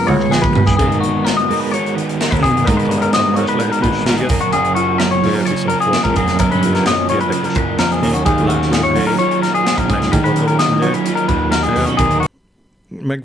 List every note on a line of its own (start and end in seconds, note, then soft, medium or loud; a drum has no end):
0.00 0.76 G#3 medium
0.00 0.32 B3 medium
0.00 0.76 F4 medium
0.07 0.26 C#2 medium
0.07 0.76 G#2 medium
0.07 0.22 F#4 medium
0.07 0.31 C#5 medium
0.07 mid tom medium
0.21 0.56 G#4 medium
0.31 0.53 A#1 medium
0.31 1.02 B3 medium
0.31 0.43 G#4 medium
0.31 snare medium
0.42 0.66 B4 medium
0.42 kick medium
0.55 0.76 G#1 medium
0.55 0.77 B4 medium
0.55 floor tom loud
0.66 0.76 G#4 medium
0.66 kick medium
0.77 1.51 G#1 loud
0.77 1.70 G#2 medium
0.77 2.64 G#2 medium
0.77 1.26 D#3 medium
0.77 1.04 G#3 medium
0.77 1.00 G#4 medium
0.77 1.50 A#4 medium
0.77 kick medium
0.77 closed hi-hat medium
0.81 1.03 B3 medium
0.81 1.02 D#4 medium
0.92 closed hi-hat soft
1.00 1.48 B3 medium
1.00 2.43 B3 medium
1.00 1.47 D#4 medium
1.00 1.24 F#4 medium
1.00 closed hi-hat medium
1.05 1.50 G#3 soft
1.24 1.74 F#4 medium
1.24 1.37 A#4 medium
1.24 snare loud
1.24 closed hi-hat medium
1.37 1.60 D#5 medium
1.37 closed hi-hat soft
1.48 2.64 G#3 medium
1.48 1.72 G#3 medium
1.48 1.73 B3 medium
1.48 1.74 D#4 medium
1.48 2.21 A#4 medium
1.48 open hi-hat medium
1.60 1.71 B4 medium
1.71 2.18 G#2 medium
1.71 2.17 D#3 medium
1.71 1.96 G#3 medium
1.71 1.95 B3 medium
1.71 1.93 D#4 loud
1.71 2.71 F#4 medium
1.71 1.95 C#5 medium
1.71 closed hi-hat medium
1.86 closed hi-hat soft
1.95 2.63 D#3 medium
1.95 2.19 G#3 medium
1.95 2.20 B3 medium
1.95 2.21 D#4 medium
1.95 2.08 B4 medium
1.95 closed hi-hat soft
2.08 2.31 A#4 medium
2.08 closed hi-hat soft
2.19 2.66 D#3 medium
2.19 2.44 G#3 medium
2.19 2.43 B3 medium
2.19 2.42 D#4 medium
2.19 2.69 A#4 medium
2.19 snare medium
2.19 closed hi-hat medium
2.31 2.41 D#2 medium
2.31 2.42 B4 medium
2.31 kick medium
2.31 closed hi-hat soft
2.43 2.61 F#1 medium
2.43 2.67 G#3 soft
2.43 2.67 B3 medium
2.43 2.90 B3 medium
2.43 2.68 D#4 medium
2.43 2.66 G#4 medium
2.43 kick medium
2.43 closed hi-hat medium
2.57 closed hi-hat soft
2.66 3.13 G#2 medium
2.66 3.38 G#2 medium
2.66 3.83 G#2 medium
2.66 3.13 D#3 medium
2.66 2.91 G#3 medium
2.66 2.90 B3 medium
2.66 2.89 D#4 medium
2.66 2.77 A#4 medium
2.66 3.37 A#4 medium
2.66 kick loud
2.66 closed hi-hat medium
2.77 3.01 B4 medium
2.77 closed hi-hat soft
2.90 3.39 G#3 medium
2.90 3.38 B3 medium
2.90 4.31 B3 medium
2.90 3.36 D#4 medium
2.90 closed hi-hat medium
3.02 3.13 A#4 medium
3.02 closed hi-hat soft
3.13 3.61 F#4 medium
3.13 3.36 D#5 medium
3.13 snare loud
3.13 closed hi-hat medium
3.36 4.27 G#3 medium
3.36 3.61 B3 medium
3.36 3.62 D#4 medium
3.36 4.30 A#4 medium
3.36 3.48 C#5 medium
3.36 closed hi-hat medium
3.40 3.60 G#3 medium
3.48 3.71 B4 medium
3.48 closed hi-hat soft
3.60 4.07 G#2 medium
3.60 4.05 D#3 medium
3.60 3.84 G#3 medium
3.60 3.83 B3 medium
3.60 3.81 D#4 medium
3.60 4.76 F#4 medium
3.60 closed hi-hat medium
3.72 3.82 A#4 medium
3.72 closed hi-hat soft
3.82 4.19 G#1 medium
3.82 4.06 A#2 medium
3.82 4.06 G#3 medium
3.82 4.08 B3 medium
3.82 4.08 D#4 medium
3.82 4.06 B4 medium
3.82 kick medium
3.82 closed hi-hat medium
4.06 4.30 G#2 medium
4.06 4.28 D#3 medium
4.06 4.29 G#3 medium
4.06 4.29 B3 medium
4.06 4.29 D#4 medium
4.06 4.18 A#4 medium
4.06 snare medium
4.06 closed hi-hat medium
4.18 4.40 G#4 medium
4.18 closed hi-hat soft
4.29 4.39 F#1 medium
4.29 6.16 F#2 medium
4.29 4.51 F#2 medium
4.29 4.51 C#3 medium
4.29 4.53 F#3 medium
4.29 4.54 A#3 medium
4.29 4.54 C#4 medium
4.29 5.00 A#4 medium
4.29 kick medium
4.29 open hi-hat medium
4.41 4.52 F#4 medium
4.41 closed hi-hat soft
4.52 5.25 F#1 loud
4.52 5.45 F#2 medium
4.52 4.99 C#3 medium
4.52 4.78 F#3 medium
4.52 4.77 A#3 medium
4.52 5.95 C#4 medium
4.52 4.75 C#4 medium
4.52 4.75 G#4 medium
4.52 closed hi-hat medium
4.65 closed hi-hat soft
4.75 5.25 F#3 medium
4.75 5.24 A#3 medium
4.75 5.22 C#4 medium
4.75 5.22 F4 medium
4.75 4.98 F#4 medium
4.75 closed hi-hat medium
4.98 6.87 F#3 medium
4.98 5.11 A#4 medium
4.98 5.70 C#5 soft
4.98 snare loud
4.98 closed hi-hat medium
5.11 5.34 C#5 medium
5.11 closed hi-hat soft
5.22 5.46 F#3 soft
5.22 5.48 A#3 medium
5.22 5.48 C#4 medium
5.22 6.20 F4 medium
5.22 open hi-hat medium
5.34 5.45 A#4 medium
5.45 5.93 F#2 medium
5.45 5.91 C#3 medium
5.45 6.16 C#3 medium
5.45 5.72 F#3 medium
5.45 5.70 A#3 medium
5.45 5.68 C#4 loud
5.45 5.68 C#5 medium
5.45 closed hi-hat medium
5.58 closed hi-hat soft
5.68 5.94 A#3 medium
5.68 5.95 C#4 medium
5.68 5.80 A#4 medium
5.68 6.18 A#4 soft
5.68 closed hi-hat medium
5.73 5.93 F#3 medium
5.80 6.03 G#4 medium
5.80 closed hi-hat soft
5.93 6.39 C#3 medium
5.93 6.19 F#3 medium
5.93 6.18 A#3 medium
5.93 6.39 C#4 medium
5.93 6.16 C#4 medium
5.93 snare medium
5.93 closed hi-hat medium
6.04 6.14 C#2 medium
6.04 6.16 A#4 medium
6.04 kick medium
6.04 closed hi-hat soft
6.16 6.34 F1 medium
6.16 8.01 F#2 medium
6.16 6.42 A#3 medium
6.16 6.43 C#4 medium
6.16 6.39 G#4 medium
6.16 6.87 A#4 medium
6.16 kick medium
6.16 closed hi-hat medium
6.20 6.41 F#3 medium
6.28 snare soft
6.28 closed hi-hat soft
6.39 7.11 F#2 loud
6.39 6.87 F#2 medium
6.39 6.87 C#3 medium
6.39 6.65 F#3 medium
6.39 6.64 A#3 medium
6.39 6.52 B3 medium
6.39 6.51 A#4 medium
6.39 kick medium
6.39 closed hi-hat medium
6.44 6.62 C#4 medium
6.51 7.78 C#4 soft
6.51 6.75 B4 medium
6.51 closed hi-hat soft
6.63 7.12 F#3 medium
6.63 7.11 A#3 medium
6.63 7.09 C#4 medium
6.63 7.11 F4 medium
6.63 closed hi-hat medium
6.75 6.86 A#4 medium
6.75 snare soft
6.75 closed hi-hat soft
6.86 8.95 F#3 medium
6.86 7.56 C#5 medium
6.86 7.09 D#5 medium
6.86 snare loud
6.86 closed hi-hat medium
7.09 7.34 F#3 medium
7.09 7.34 A#3 medium
7.09 7.35 C#4 medium
7.09 8.05 F4 medium
7.09 7.20 C#5 medium
7.09 closed hi-hat medium
7.21 7.45 B4 medium
7.21 closed hi-hat soft
7.32 7.79 F#2 medium
7.32 8.03 C#3 medium
7.32 7.78 C#3 medium
7.32 7.58 F#3 medium
7.32 7.57 A#3 medium
7.32 7.55 C#4 medium
7.32 closed hi-hat medium
7.44 7.56 A#4 medium
7.44 closed hi-hat soft
7.55 7.74 F#1 medium
7.55 7.79 F#3 medium
7.55 7.80 A#3 medium
7.55 7.82 C#4 medium
7.55 8.02 A#4 medium
7.55 7.79 B4 medium
7.55 kick medium
7.55 closed hi-hat medium
7.79 8.00 F2 medium
7.79 8.24 C#3 medium
7.79 8.06 F#3 medium
7.79 8.04 A#3 medium
7.79 8.28 C#4 medium
7.79 8.02 C#4 medium
7.79 7.91 A#4 medium
7.79 snare loud
7.79 closed hi-hat medium
7.92 8.14 G#4 medium
7.92 closed hi-hat soft
8.02 8.23 D#2 medium
8.02 8.26 F#2 medium
8.02 8.27 A#3 medium
8.02 8.28 C#4 medium
8.02 8.25 A#4 medium
8.02 open hi-hat medium
8.06 8.26 F#3 medium
8.14 8.25 F#4 medium
8.14 closed hi-hat soft
8.25 8.97 D#2 medium
8.25 10.11 D#3 medium
8.25 9.18 D#3 medium
8.25 8.52 F#3 medium
8.25 8.50 A#3 medium
8.25 8.49 D#4 medium
8.25 8.95 G#4 medium
8.25 8.48 G#4 medium
8.25 kick loud
8.25 closed hi-hat medium
8.38 closed hi-hat soft
8.48 8.98 F#3 medium
8.48 8.96 A#3 medium
8.48 9.87 C#4 medium
8.48 8.95 D#4 medium
8.48 8.72 F#4 medium
8.48 closed hi-hat medium
8.62 snare soft
8.72 9.19 F4 medium
8.72 8.84 G#4 medium
8.72 snare loud
8.72 closed hi-hat medium
8.83 9.07 C#5 medium
8.83 closed hi-hat soft
8.95 10.82 F#3 medium
8.95 9.19 F#3 medium
8.95 9.20 A#3 medium
8.95 9.21 D#4 medium
8.95 9.08 F#4 medium
8.95 open hi-hat medium
9.07 9.64 G#4 soft
9.07 9.18 A#4 medium
9.18 9.64 D#3 medium
9.18 9.44 F#3 medium
9.18 9.43 A#3 medium
9.18 9.41 D#4 medium
9.18 10.10 F4 medium
9.18 9.42 C#5 medium
9.18 closed hi-hat medium
9.31 closed hi-hat soft
9.41 10.09 A#2 medium
9.41 9.65 F#3 medium
9.41 9.66 A#3 medium
9.41 9.67 D#4 medium
9.41 9.54 A#4 medium
9.41 snare soft
9.41 closed hi-hat soft
9.54 9.77 G#4 medium
9.54 closed hi-hat soft
9.64 10.10 D#3 medium
9.64 9.90 F#3 medium
9.64 9.89 A#3 medium
9.64 9.87 D#4 medium
9.64 9.76 F#4 soft
9.64 snare loud
9.64 closed hi-hat medium
9.76 9.86 A#1 medium
9.76 10.11 G#4 soft
9.76 9.90 A#4 medium
9.76 kick medium
9.76 closed hi-hat soft
9.88 10.07 C#2 medium
9.88 10.12 F#3 soft
9.88 10.13 A#3 medium
9.88 10.09 C#4 medium
9.88 10.13 D#4 medium
9.88 10.12 G#4 medium
9.88 kick medium
9.88 closed hi-hat soft
10.02 snare soft
10.02 closed hi-hat soft
10.11 11.04 D#3 medium
10.11 11.99 D#3 medium
10.11 10.84 D#3 loud
10.11 10.37 F#3 medium
10.11 10.35 A#3 medium
10.11 10.34 D#4 loud
10.11 10.81 G#4 medium
10.11 10.24 A#4 medium
10.11 kick loud
10.11 closed hi-hat medium
10.24 10.47 B4 medium
10.24 closed hi-hat soft
10.34 10.84 F#3 medium
10.34 10.83 A#3 medium
10.34 11.75 C#4 medium
10.34 10.81 D#4 medium
10.34 closed hi-hat medium
10.48 10.59 A#4 medium
10.48 closed hi-hat soft
10.59 11.06 F4 medium
10.59 10.82 D#5 medium
10.59 snare loud
10.59 closed hi-hat medium
10.82 12.27 F#3 medium
10.82 11.06 F#3 medium
10.82 11.06 A#3 medium
10.82 11.07 D#4 medium
10.82 10.93 F#4 medium
10.82 10.94 C#5 medium
10.82 closed hi-hat medium
10.93 11.51 G#4 soft
10.93 11.15 B4 medium
10.93 closed hi-hat soft
11.05 11.49 D#3 medium
11.05 11.30 F#3 medium
11.05 11.29 A#3 medium
11.05 11.27 D#4 loud
11.05 11.96 F4 medium
11.05 closed hi-hat medium
11.15 11.28 A#4 medium
11.15 closed hi-hat soft
11.28 11.64 D#2 medium
11.28 11.95 A#2 medium
11.28 11.50 F#3 medium
11.28 11.52 A#3 medium
11.28 11.53 D#4 medium
11.28 11.51 B4 medium
11.28 kick medium
11.28 closed hi-hat medium
11.50 11.97 D#3 medium
11.50 11.76 F#3 medium
11.50 11.74 A#3 medium
11.50 11.73 D#4 medium
11.50 11.63 F#4 medium
11.50 11.63 A#4 medium
11.50 snare medium
11.50 closed hi-hat medium
11.63 11.85 G#4 medium
11.63 11.98 G#4 soft
11.63 closed hi-hat soft
11.73 11.84 D#2 medium
11.73 11.98 F#3 medium
11.73 11.99 A#3 medium
11.73 11.88 B3 medium
11.73 12.00 D#4 medium
11.73 open hi-hat medium
11.85 11.99 C#4 soft
11.85 11.97 F#4 medium
11.85 closed hi-hat soft
11.97 12.27 D#2 loud
11.97 12.27 D#3 medium
11.97 12.24 F#3 medium
11.97 12.22 B3 medium
11.97 12.21 D#4 medium
11.97 12.20 G#4 medium
11.97 12.27 A#4 medium
11.97 kick loud
11.97 closed hi-hat medium
12.11 closed hi-hat soft
12.20 12.27 B3 medium
12.20 12.27 D#4 medium
12.20 12.27 F#4 medium
12.20 closed hi-hat medium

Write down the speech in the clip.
más lehetőség. Én nem találtam más lehetőséget, viszont volt néhány érdekes kilátóhely, nem hivatalos, ugye. Meg